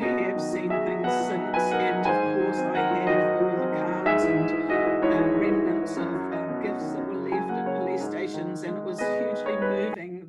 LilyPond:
<<
  \new Staff \with { instrumentName = "Grand piano" } { \time 6/8 \key b \major \tempo 4. = 60 << { dis''4 e''8 fis''8. gis''16 fis''8 | gis''4 fis''8 dis''4 r8 | e''4 dis''8 cis''4.~ | cis''2 gis''16 fis''16 cis''8 |
\key gis \minor r4. dis''8. cis''16 b'8 | } \\ { fis'4 gis'8 b'8. b'16 ais'8 | bis'4 ais'8 fis'4 r8 | gis'4 fis'8 e'4.~ | e'2 r4 |
r4. <gis' b'>4. | } >> }
  \new Staff \with { instrumentName = "Grand piano" } { \clef bass \time 6/8 \key b \major b,16 fis16 dis16 fis16 fis'16 fis16 b,16 fis16 dis'16 fis16 dis'16 fis16 | gis,16 dis16 fis16 bis16 dis16 fis16 dis16 dis'16 fis16 bis16 dis16 fis16 | gis,16 e16 gis,16 e16 gis,16 e16 gis,16 e16 gis,16 e16 gis,16 e16 | fis,16 fis16 dis''16 b,16 fis'16 dis16 fis,16 cis16 fis16 ais16 cis16 fis16 |
\key gis \minor gis,8 dis8 gis8 b4. | }
>>